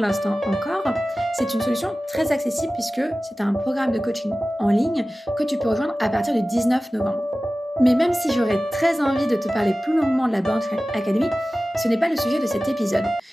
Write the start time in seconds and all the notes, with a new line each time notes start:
0.09 D5
0.42 C#5
0.52 D5
0.85 E5
0.95 E5
1.17 F5
1.39 C#5
1.60 D5
1.82 D5
2.15 C#5
2.25 D5
2.58 E5
2.68 F5
3.11 E5
3.54 D5
3.87 C#5
3.98 D5
4.31 E5
4.41 E5
4.63 F5
4.84 E5
5.27 D5
5.60 C#5
5.70 D5
6.03 E5
6.13 F5
6.57 E5
7.00 D5
7.33 C#5
7.43 D5
7.76 E5
7.86 E5
8.07 F5
8.29 C#5
8.50 D5
8.72 D5
9.05 C#5
9.15 D5
9.49 E5
9.59 F5
10.02 E5
10.45 D5
10.78 C#5
10.88 D5
11.21 E5
11.31 E5
11.53 F5
11.75 E5
12.18 D5
12.51 C#5
12.61 D5
12.94 E5
13.04 F5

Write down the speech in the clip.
l'instant encore, c'est une solution très accessible puisque c'est un programme de coaching en ligne que tu peux rejoindre à partir du 19 novembre. Mais même si j'aurais très envie de te parler plus longuement de la Born to Shine Academy, ce n'est pas le sujet de cet épisode.